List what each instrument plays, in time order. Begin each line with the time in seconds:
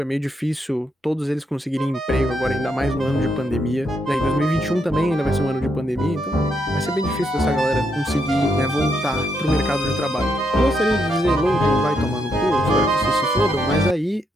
1.77 bandoneon C5
1.94 bandoneon D#5
2.09 grand piano C2 C3 D#3 G3 C4 G4, double bass C2
2.30 bandoneon G5
2.45 double bass G1, grand piano G1 G2 D#3 G3 C4 G4
2.64 bandoneon F5
2.80 double bass C2, grand piano C2 C3 D#3 G3 C4 G4, bandoneon D#5
2.90 bandoneon D5
2.97 double bass F#1, bandoneon C5
3.03 grand piano F1
3.07 grand piano F#1
3.12 grand piano G1 G#1 G#2 D#3 G#3 C4 G#4, double bass G#1
3.50 grand piano D#1 D#2 D#3 G#3 C4 G#4, double bass D#2
3.85 grand piano G#1 G#2 D#3 G#3 C4 G#4, double bass G#1, bandoneon G#4
4.06 bandoneon C5
4.20 double bass G#1, grand piano G#1 G#2 F3 G#3 C4 G#4
4.41 bandoneon D#5
4.55 double bass G#1, grand piano G#1 G#2 F3 G#3 C4 G#4
4.75 bandoneon D5
4.91 double bass G#1, grand piano G#1 G#2 F3 G#3 C4 G#4, bandoneon C5
5.02 bandoneon B4
5.10 bandoneon G4
5.26 double bass G1, grand piano G1 G2 D3 G3 C4 G4
5.61 double bass D2, grand piano D2 D3 G3 C4 G4
5.96 double bass G1, grand piano G1 G2 D3 G3 B3 G4, bandoneon B4
6.16 bandoneon D5
6.32 grand piano D2 D3 G3 B3 G4, double bass D2, violin section B5
6.51 bandoneon G5
6.67 grand piano G1 G2 D3 G3 B3 G4, double bass G1
6.86 bandoneon F5
7.03 grand piano D2 D3 G3 B3 G4, double bass D2, bandoneon D5
7.22 bandoneon F#5
7.38 grand piano D2 D3 A3 C4 F#4, double bass D2, violin section A5
7.57 bandoneon A5
7.73 grand piano A1 A2 D3 A3 C4 F#4, double bass A1
7.93 bandoneon G5
8.07 grand piano D2 D3 A3 C4 F#4, double bass D2, bandoneon D5, violin section D6
8.25 double bass F1, grand piano E2, bandoneon F5
8.33 grand piano F2
8.38 grand piano F#2 D3
8.42 grand piano G1 G2 G3 B3 F4, double bass G1, violin section D6
8.69 bandoneon G5
8.77 double bass D2, grand piano D2 D3 G3 B3 F4, bandoneon F5
8.92 bandoneon D#5
9.04 bandoneon D5
9.13 double bass G1, grand piano G1 G2 D3 G3 B3 F4, bandoneon B4
9.34 bandoneon C5
9.47 double bass C2, grand piano C2 C3 D#3 G3 C4 G4, violin section D#6
9.83 double bass G1, grand piano G1 G2 D#3 G3 C4 G4
10.18 grand piano C2 C3 D#3 G3 C4 G4, double bass C2, bandoneon G4 C5, violin section C6
10.38 bandoneon C5 D#5
10.54 grand piano C2 C3 D#3 G3 C4 G4, double bass C2, string section C4 D#4 G4, violin section G5
10.74 bandoneon D#5 G5
10.90 double bass G1, grand piano G1 G2, string section C4 D#4 G4
11.09 bandoneon D5 F5
11.25 grand piano C2 C3, double bass C2, string section C4 D#4 G4, bandoneon C5 D#5
11.36 bandoneon B4 D5
11.43 double bass F#1, bandoneon G#4 C5
11.48 grand piano F1 F#1
11.56 grand piano G1
11.61 grand piano G#1 G#2 D#3 G#3 C4 G#4, double bass G#1, string section C4 D#4 G#4, violin section G#5
11.95 grand piano D#1 D#2, double bass D#2, string section C4 D#4 G#4
12.31 double bass G#1, grand piano G#1 G#2, string section C4 D#4 G#4, bandoneon D#4 G#4
12.49 double bass F#1, bandoneon G#4 C5
12.54 grand piano F1 F#1
12.62 grand piano G1, string section C4
12.66 double bass G#1, grand piano G#1 G#2 F3 G#3 C4 G#4, string section F4 G#4, bandoneon G#4 D5, violin section C6
12.86 bandoneon C5 D#5
13.01 double bass G#1, grand piano G#1 G#2, string section C4 F4 G#4, bandoneon C5 D#5
13.23 bandoneon B4 D5
13.36 double bass G#1, grand piano G#1 G#2, string section C4 F4 G#4, bandoneon G#4 C5
13.48 bandoneon G4 B4
13.53 double bass F1, bandoneon D4 G4
13.58 grand piano E2 F2
13.67 double bass G1, grand piano F#2 D3 G3 C4, string section C4 D4
13.71 grand piano G1 G2 G4, string section G4, violin section D6